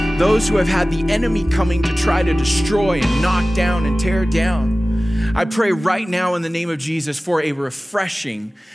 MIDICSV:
0, 0, Header, 1, 4, 480
1, 0, Start_track
1, 0, Tempo, 500000
1, 7934, End_track
2, 0, Start_track
2, 0, Title_t, "Clean electric guitar"
2, 0, Program_c, 0, 27
2, 0, Note_on_c, 0, 52, 85
2, 0, Note_on_c, 0, 62, 73
2, 0, Note_on_c, 0, 66, 70
2, 0, Note_on_c, 0, 67, 92
2, 1725, Note_off_c, 0, 52, 0
2, 1729, Note_off_c, 0, 62, 0
2, 1733, Note_off_c, 0, 66, 0
2, 1737, Note_off_c, 0, 67, 0
2, 1766, Note_on_c, 0, 52, 70
2, 1772, Note_on_c, 0, 62, 65
2, 1778, Note_on_c, 0, 66, 60
2, 1784, Note_on_c, 0, 67, 77
2, 2862, Note_off_c, 0, 52, 0
2, 2865, Note_off_c, 0, 62, 0
2, 2868, Note_off_c, 0, 66, 0
2, 2871, Note_off_c, 0, 67, 0
2, 2894, Note_on_c, 0, 57, 73
2, 2904, Note_on_c, 0, 67, 65
2, 2913, Note_on_c, 0, 71, 64
2, 2926, Note_on_c, 0, 72, 79
2, 5983, Note_off_c, 0, 57, 0
2, 5993, Note_off_c, 0, 67, 0
2, 6002, Note_off_c, 0, 71, 0
2, 6015, Note_off_c, 0, 72, 0
2, 7934, End_track
3, 0, Start_track
3, 0, Title_t, "Sub bass"
3, 0, Program_c, 1, 38
3, 0, Note_on_c, 1, 28, 94
3, 1360, Note_off_c, 1, 28, 0
3, 1395, Note_on_c, 1, 35, 89
3, 2529, Note_on_c, 1, 26, 70
3, 2543, Note_off_c, 1, 35, 0
3, 2865, Note_off_c, 1, 26, 0
3, 2906, Note_on_c, 1, 33, 93
3, 5142, Note_off_c, 1, 33, 0
3, 7934, End_track
4, 0, Start_track
4, 0, Title_t, "Drums"
4, 2903, Note_on_c, 9, 46, 78
4, 2920, Note_on_c, 9, 38, 86
4, 2999, Note_off_c, 9, 46, 0
4, 3016, Note_off_c, 9, 38, 0
4, 7934, End_track
0, 0, End_of_file